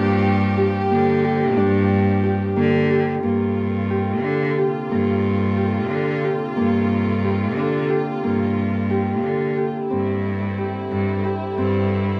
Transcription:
0.00 0.77 G2 loud
0.00 3.20 F3 medium
0.00 0.90 A#3 medium
0.00 3.20 A#3 medium
0.00 1.57 D4 medium
0.00 0.57 G4 medium
0.00 3.20 G4 medium
0.57 1.24 G4 medium
0.91 1.59 D3 medium
0.91 2.56 A#3 medium
1.24 2.23 G4 medium
1.57 2.43 G2 loud
1.57 4.24 D4 medium
2.23 2.90 G4 medium
2.56 3.14 D3 medium
2.56 3.23 A#3 medium
2.90 3.90 G4 medium
3.23 4.25 G2 medium
3.23 9.86 C3 medium
3.23 4.91 A#3 medium
3.23 9.86 A#3 medium
3.23 9.86 F4 medium
3.23 9.86 A4 medium
3.90 4.57 G4 medium
4.23 4.52 D3 medium
4.23 5.89 D4 medium
4.58 5.56 G4 medium
4.91 5.92 G2 loud
4.91 6.56 A#3 medium
5.57 6.24 G4 medium
5.90 6.19 D3 loud
5.90 7.56 D4 medium
6.24 7.23 G4 medium
6.56 7.58 G2 medium
6.56 8.23 A#3 medium
7.24 7.89 G4 medium
7.57 7.85 D3 medium
7.57 9.23 D4 medium
7.90 8.90 G4 medium
8.24 9.26 G2 medium
8.24 11.45 A#3 medium
8.90 9.57 G4 medium
9.23 9.53 D3 medium
9.23 10.91 D4 medium
9.57 10.58 G4 medium
9.90 10.76 G2 medium
9.90 12.19 D3 medium
9.90 12.19 C4 medium
9.90 11.58 C4 medium
9.90 12.19 E4 medium
10.58 11.24 G4 medium
10.90 11.19 G2 medium
10.90 12.19 D4 medium
11.25 12.19 G4 medium
11.57 12.19 G2 loud
11.57 12.19 C4 medium

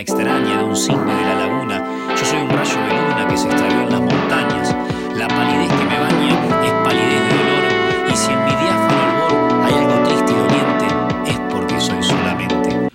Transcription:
0.08 2.84 G3 medium
0.08 2.85 C4 medium
0.08 2.85 E4 medium
0.08 2.87 G4 medium
0.08 2.86 A4 medium
0.08 2.87 E5 medium
0.08 6.46 A5 medium
0.08 2.87 C6 medium
0.08 closed hi-hat soft
0.29 0.59 C4 loud
0.29 0.60 G4 medium
0.29 0.60 A4 loud
0.50 closed hi-hat medium
0.70 closed hi-hat soft
0.89 muted clean electric guitar stroke soft
0.89 snare loud
0.89 closed hi-hat soft
1.09 1.59 C4 medium
1.09 1.60 G4 medium
1.09 1.60 A4 medium
1.09 closed hi-hat soft
1.30 closed hi-hat medium
1.50 closed hi-hat medium
1.70 closed hi-hat soft
1.90 closed hi-hat soft
2.08 2.39 C4 loud
2.08 2.40 G4 medium
2.08 2.40 A4 loud
2.08 closed hi-hat medium
2.30 closed hi-hat soft
2.50 snare loud
2.50 closed hi-hat soft
2.69 2.89 C4 medium
2.69 2.88 G4 medium
2.69 2.89 A4 medium
2.69 closed hi-hat soft
2.89 3.25 F#3 medium
2.89 3.37 B3 medium
2.89 3.25 B3 medium
2.89 3.38 D4 medium
2.89 3.25 D4 medium
2.89 6.46 F#4 medium
2.89 3.25 A4 medium
2.89 3.38 A4 medium
2.89 6.46 D5 medium
2.89 6.46 B5 medium
2.89 closed hi-hat medium
3.11 closed hi-hat soft
3.28 6.04 F#3 medium
3.28 6.05 B3 medium
3.28 6.05 D4 medium
3.28 6.06 A4 medium
3.28 kick loud
3.28 closed hi-hat medium
3.49 3.80 B3 loud
3.49 3.80 D4 medium
3.49 3.81 A4 loud
3.49 snare soft
3.49 closed hi-hat soft
3.70 closed hi-hat medium
3.90 4.06 B2 medium
3.90 closed hi-hat medium
4.09 muted clean electric guitar stroke soft
4.09 snare loud
4.09 closed hi-hat medium
4.29 4.80 B3 medium
4.29 4.80 D4 medium
4.29 4.80 A4 medium
4.29 closed hi-hat soft
4.50 4.66 B1 medium
4.50 kick medium
4.50 closed hi-hat medium
4.70 kick loud
4.70 closed hi-hat medium
4.90 kick loud
4.90 closed hi-hat soft
5.10 closed hi-hat soft
5.29 5.46 B1 loud
5.29 5.60 B3 loud
5.29 5.60 D4 loud
5.29 5.61 A4 loud
5.29 closed hi-hat medium
5.50 5.92 F#2 medium
5.50 closed hi-hat medium
5.70 5.89 D5 medium
5.70 snare loud
5.70 closed hi-hat medium
5.90 6.06 B1 medium
5.90 6.30 B3 medium
5.90 6.31 D4 medium
5.90 6.31 A4 medium
5.90 6.46 F#5 medium
5.90 closed hi-hat soft
6.09 6.45 F#3 medium
6.09 6.45 B3 medium
6.09 6.45 D4 medium
6.09 6.45 A4 medium
6.09 snare medium
6.09 closed hi-hat medium
6.30 6.46 B1 medium
6.30 snare medium
6.30 closed hi-hat medium
6.48 7.04 A1 medium
6.48 9.24 G3 medium
6.48 9.27 G3 medium
6.48 9.25 C4 medium
6.48 9.25 E4 medium
6.48 6.93 E4 loud
6.48 9.26 A4 loud
6.48 9.27 E5 medium
6.48 12.89 A5 medium
6.48 9.27 C6 medium
6.48 kick loud
6.48 closed hi-hat medium
6.71 closed hi-hat soft
6.90 8.12 F#4 loud
6.90 closed hi-hat medium
7.10 7.26 A2 medium
7.10 closed hi-hat medium
7.30 snare loud
7.30 closed hi-hat medium
7.50 closed hi-hat soft
7.70 7.86 A1 medium
7.70 closed hi-hat medium
7.90 kick medium
7.90 closed hi-hat medium
8.10 8.64 A2 medium
8.10 9.72 E4 loud
8.10 kick loud
8.10 closed hi-hat soft
8.30 closed hi-hat soft
8.50 kick loud
8.50 closed hi-hat medium
8.70 8.86 A2 medium
8.70 closed hi-hat medium
8.90 snare loud
8.90 closed hi-hat medium
9.10 closed hi-hat soft
9.29 9.46 B1 medium
9.29 9.65 F#3 medium
9.29 9.65 B3 medium
9.29 9.65 D4 medium
9.29 12.87 F#4 medium
9.29 9.66 A4 medium
9.29 12.86 D5 medium
9.29 12.86 B5 medium
9.29 closed hi-hat medium
9.50 10.04 B2 medium
9.50 closed hi-hat soft
9.69 12.45 F#3 medium
9.69 12.45 B3 medium
9.69 10.11 D4 loud
9.69 12.46 D4 medium
9.69 12.46 A4 loud
9.69 kick loud
9.69 closed hi-hat medium
9.90 snare soft
9.90 closed hi-hat soft
10.10 11.70 A3 medium
10.10 closed hi-hat medium
10.30 10.46 B2 medium
10.30 closed hi-hat medium
10.50 snare loud
10.50 closed hi-hat medium
10.70 closed hi-hat soft
10.90 11.06 B1 medium
10.90 kick medium
10.90 closed hi-hat medium
11.10 kick loud
11.10 closed hi-hat medium
11.30 kick loud
11.30 closed hi-hat medium
11.50 closed hi-hat soft
11.69 11.86 B1 loud
11.69 closed hi-hat medium
11.90 12.32 F#2 medium
11.90 closed hi-hat medium
12.10 snare loud
12.10 closed hi-hat medium
12.30 12.46 B1 medium
12.30 closed hi-hat soft
12.49 12.85 F#3 medium
12.49 12.85 B3 medium
12.49 12.85 D4 medium
12.49 12.85 A4 medium
12.49 closed hi-hat medium
12.70 12.86 B1 medium
12.70 closed hi-hat medium

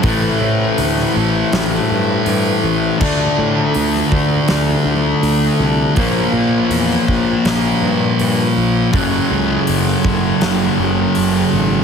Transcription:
0.00 0.29 A1 loud
0.00 2.98 A2 medium
0.00 5.92 A4 medium
0.00 5.93 A5 medium
0.00 kick loud
0.00 open hi-hat medium
0.05 2.99 E3 medium
0.05 3.00 A3 loud
0.05 2.99 E4 medium
0.05 2.99 C5 medium
0.41 0.66 A2 medium
0.78 1.04 D2 medium
0.78 open hi-hat medium
0.98 snare soft
1.16 1.41 A1 medium
1.53 1.78 A1 medium
1.53 snare loud
1.53 open hi-hat medium
1.91 2.16 G2 medium
2.26 2.52 G2 medium
2.26 open hi-hat medium
2.64 2.89 A1 medium
2.99 3.26 D2 loud
2.99 5.94 D3 medium
2.99 5.95 A3 medium
2.99 5.96 D4 loud
2.99 8.90 F4 medium
2.99 5.95 D5 medium
2.99 kick loud
2.99 crash loud
3.38 3.63 A2 medium
3.74 4.01 D2 medium
3.74 open hi-hat medium
3.95 snare soft
4.12 4.38 D2 loud
4.12 kick medium
4.48 4.74 D2 medium
4.48 snare loud
4.48 open hi-hat medium
4.85 5.11 D2 medium
5.23 5.48 D2 medium
5.23 open hi-hat medium
5.60 5.85 C2 loud
5.96 6.23 A#1 loud
5.96 8.91 A#2 medium
5.96 8.92 F3 loud
5.96 8.93 A#3 loud
5.96 8.92 A#4 medium
5.96 8.91 C#5 medium
5.96 8.91 A#5 medium
5.96 kick loud
5.96 open hi-hat medium
6.33 6.59 A#2 medium
6.70 6.96 E2 medium
6.70 open hi-hat medium
6.91 snare soft
7.08 7.34 A#1 medium
7.08 kick medium
7.45 7.70 A#1 loud
7.45 snare loud
7.45 open hi-hat medium
7.82 8.08 G2 medium
8.19 8.45 G2 medium
8.19 open hi-hat medium
8.57 8.82 A#1 loud
8.92 9.19 F#1 loud
8.92 11.84 F#2 medium
8.92 11.84 C#3 loud
8.92 11.84 F#4 medium
8.92 11.84 A4 medium
8.92 11.84 C#5 medium
8.92 11.84 A5 medium
8.92 kick loud
8.92 open hi-hat medium
8.96 11.84 F#3 loud
9.31 9.56 C#2 medium
9.67 9.94 F#1 medium
9.67 open hi-hat medium
9.86 snare soft
10.04 10.30 F#1 medium
10.04 kick medium
10.41 10.67 F#1 medium
10.41 snare loud
10.41 open hi-hat medium
10.79 11.04 F#1 medium
11.15 11.42 F#1 medium
11.15 open hi-hat medium
11.53 11.78 G#1 medium

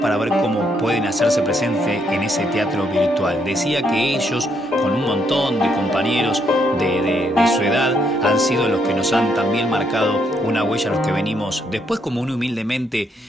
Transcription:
0.00 0.12 C4 medium
0.00 0.12 G4 medium
0.00 0.20 G4 medium
0.00 0.21 D#5 medium
0.16 0.35 G#4 medium
0.31 0.42 G3 loud
0.31 3.65 D4 medium
0.31 3.65 D#4 medium
0.31 0.50 D#4 medium
0.31 0.50 G5 medium
0.45 0.65 C5 medium
0.60 0.71 F3 medium
0.60 0.79 F4 medium
0.60 0.79 F5 medium
0.75 0.94 D#4 loud
0.89 1.01 D3 medium
0.89 1.09 D4 medium
0.89 1.09 G5 medium
1.04 1.23 D#4 medium
1.19 1.38 C4 medium
1.19 1.38 D5 loud
1.34 1.53 F4 medium
1.48 1.59 D3 medium
1.48 1.67 C5 medium
1.48 1.68 C5 medium
1.63 1.82 D4 loud
1.77 1.89 F3 medium
1.77 1.97 F4 medium
1.77 1.97 F5 medium
1.92 2.12 G4 medium
2.07 2.18 G3 medium
2.07 2.26 D#4 medium
2.07 2.27 G5 medium
2.22 2.41 C5 medium
2.37 2.48 F3 medium
2.37 2.56 F4 medium
2.37 2.56 F5 medium
2.51 2.70 D#4 medium
2.66 2.77 D3 medium
2.66 2.85 D4 medium
2.66 2.85 G5 medium
2.81 3.00 D#4 medium
2.95 3.14 C4 medium
2.95 3.15 D5 loud
3.10 3.29 F4 medium
3.25 3.36 D3 medium
3.25 3.44 C5 medium
3.39 3.59 D4 medium
3.54 3.65 F3 medium
3.54 3.73 F4 medium
3.54 3.73 F5 medium
3.69 3.88 G4 medium
3.84 3.95 A#3 loud
3.84 7.18 D4 medium
3.84 4.03 D#4 medium
3.84 7.18 G4 medium
3.84 4.03 G5 medium
3.98 4.17 C5 medium
4.13 4.24 G3 medium
4.13 4.32 G4 medium
4.13 4.32 D#5 medium
4.28 4.47 D#4 loud
4.42 4.54 D3 medium
4.42 4.62 D4 medium
4.42 4.62 G5 medium
4.57 4.76 D#4 medium
4.72 4.91 C4 loud
4.72 4.91 C5 loud
4.87 5.06 G4 medium
5.01 5.13 D3 medium
5.01 5.20 A#4 medium
5.01 5.20 C5 medium
5.16 5.35 D4 loud
5.30 5.42 G3 medium
5.30 5.50 G4 medium
5.30 5.50 D#5 medium
5.45 5.65 A#4 medium
5.60 5.71 A#3 loud
5.60 5.79 D#4 loud
5.60 5.79 G5 loud
5.75 5.94 C5 medium
5.89 6.01 G3 medium
5.89 6.09 G4 medium
5.89 6.09 D#5 medium
6.04 6.23 D#4 loud
6.19 6.30 D3 medium
6.19 6.38 D4 medium
6.19 6.38 G5 medium
6.34 6.53 D#4 medium
6.48 6.68 C4 loud
6.48 6.67 C5 loud
6.63 6.82 G4 medium
6.78 6.89 D3 medium
6.78 6.97 A#4 medium
6.78 6.97 C5 medium
6.92 7.12 D4 loud
7.07 7.18 G3 medium
7.07 7.26 G4 medium
7.07 7.26 D#5 medium
7.21 7.41 A#4 medium
7.36 7.48 A#3 loud
7.36 7.56 F4 loud
7.36 10.71 F4 medium
7.36 10.71 A#4 medium
7.36 7.56 G5 loud
7.51 7.70 C5 medium
7.66 7.77 G3 medium
7.66 7.85 G4 medium
7.66 7.85 F5 medium
7.80 8.00 F4 loud
7.95 8.07 D3 loud
7.95 8.14 D4 medium
7.95 8.14 G5 loud
8.10 8.29 F4 medium
8.24 8.44 C4 loud
8.24 8.44 C5 loud
8.39 8.58 G4 medium
8.53 8.65 D3 medium
8.53 8.73 A#4 medium
8.53 8.73 C5 medium
8.68 8.88 D4 medium
8.83 8.95 G3 medium
8.83 9.03 G4 medium
8.83 9.03 F5 medium
8.98 9.17 A#4 medium
9.13 9.24 A#3 medium
9.13 9.32 F4 loud
9.13 9.32 G5 medium
9.27 9.47 C5 medium
9.42 9.53 G3 medium
9.42 9.62 G4 medium
9.42 9.61 F5 medium
9.57 9.76 F4 medium
9.72 9.83 D3 medium
9.72 9.91 D4 medium
9.72 9.91 G5 medium
9.87 10.06 F4 medium
10.01 10.20 C4 medium
10.01 10.20 C5 loud
10.16 10.35 G4 medium
10.31 10.42 D3 medium
10.31 10.50 A#4 medium
10.31 10.50 C5 medium
10.45 10.65 D4 medium
10.60 10.71 G3 medium
10.60 10.79 G4 medium
10.60 10.79 F5 medium
10.75 10.94 A#4 medium
10.89 11.17 D#3 medium
10.89 11.17 D#4 medium
10.89 11.17 C5 medium

